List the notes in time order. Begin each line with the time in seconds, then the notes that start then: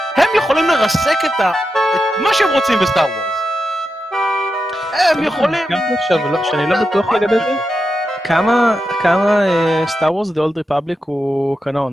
Already playing: E5 G5
0.15 G5 B5
0.35 D5 A5
0.54 E5 G5
0.95 E5 G5
1.32 G5 B5
1.53 F#5 A5
1.75 A4 C#5
2.12 A4 C#5
2.30 C#5 E5
4.12 G4 B4
4.52 B4 D#5
4.71 B4 E5
4.92 D#5 F#5
5.12 E5 G5
5.31 D#5 F#5
5.54 B4 D#5
5.74 D#5 F#5
6.14 B4 D#5
6.34 F#4 B4
6.53 F#4 A#4
6.91 A#4 C#5
7.10 A#4 D#5
7.28 C#5 F5
7.69 D#5 F#5
8.08 C5 E5
8.29 B4 D#5
8.47 G4 B4
8.88 G4 B4
9.27 B4 D#5
9.46 B4 E5
9.65 G5 B5
9.86 E5 G5